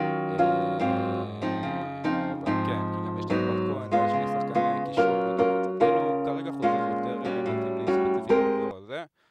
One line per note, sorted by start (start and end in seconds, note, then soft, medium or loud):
0.00 0.77 D#3 medium
0.00 0.34 F#3 soft
0.00 0.35 C#4 soft
0.00 0.35 F4 soft
0.38 0.76 F#3 medium
0.38 0.76 C#4 soft
0.38 0.76 F4 soft
0.79 1.61 G#2 medium
0.79 1.21 F#3 soft
0.79 1.21 C4 medium
0.79 1.21 F4 medium
1.42 1.80 F3 medium
1.42 1.80 C4 soft
1.42 1.80 D#4 medium
1.63 2.44 C#3 medium
2.04 2.31 F3 soft
2.04 2.31 C4 medium
2.04 2.31 D#4 medium
2.46 3.27 G#2 medium
2.46 3.26 F3 soft
2.46 3.26 C4 soft
2.46 3.26 D#4 medium
3.30 4.11 G#2 medium
3.30 3.71 F#3 medium
3.30 3.71 B3 medium
3.30 3.71 D#4 medium
3.92 4.51 G#3 soft
3.92 4.51 B3 soft
3.92 4.51 F4 medium
4.13 4.94 C#3 medium
4.55 4.82 G#3 medium
4.55 4.82 B3 medium
4.55 4.83 F4 medium
4.97 5.77 F#3 medium
4.97 5.34 C#4 medium
4.97 5.35 F4 soft
4.97 5.35 A#4 medium
5.38 5.65 C#4 soft
5.38 5.65 F4 soft
5.38 5.65 A#4 soft
5.80 6.61 C#3 medium
5.80 6.36 C#4 medium
5.80 6.36 F4 soft
5.80 6.36 A#4 medium
6.62 7.43 A#2 medium
6.62 7.22 G#3 medium
6.62 7.22 C#4 soft
6.62 7.22 F4 medium
7.25 7.84 G3 soft
7.25 7.84 C#4 medium
7.25 7.84 F#4 medium
7.46 8.27 A2 medium
7.87 8.15 G3 medium
7.87 8.15 C#4 medium
7.87 8.15 F#4 medium
8.29 8.71 G#3 medium
8.29 8.67 C4 soft
8.29 8.67 G4 soft
8.29 8.68 A#4 medium